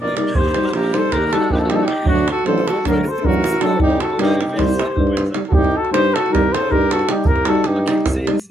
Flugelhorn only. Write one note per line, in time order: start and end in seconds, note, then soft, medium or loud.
0.00 0.16 D5 medium
0.17 0.37 D5 medium
0.35 0.74 C5 loud
0.75 0.95 A#4 medium
0.94 1.14 C5 medium
1.13 1.34 A#4 medium
1.33 1.53 A4 medium
1.51 1.61 G4 medium
1.60 1.70 A4 medium
1.69 1.77 G4 medium
1.75 1.86 A4 medium
1.85 2.08 G4 medium
2.08 2.27 F#4 medium
2.31 2.46 A4 medium
2.46 2.69 C5 medium
2.67 2.85 A4 medium
2.87 3.10 A#4 medium
3.08 3.26 C5 medium
3.24 3.64 A#4 medium
3.62 3.80 A4 medium
3.81 4.03 G4 medium
4.01 4.19 A4 medium
4.20 4.39 G4 medium
4.41 4.59 G4 medium
4.58 5.35 C5 medium
5.48 5.55 A4 medium
5.53 5.78 G4 loud
5.76 5.92 A4 medium
5.92 6.16 C5 loud
6.14 6.34 A4 medium
6.32 6.54 A#4 medium
6.53 6.72 C5 medium
6.71 6.94 A#4 medium
6.92 7.11 A4 medium
7.09 7.28 G4 medium
7.27 7.50 A#4 loud
7.48 7.68 A4 medium
7.66 8.11 G4 medium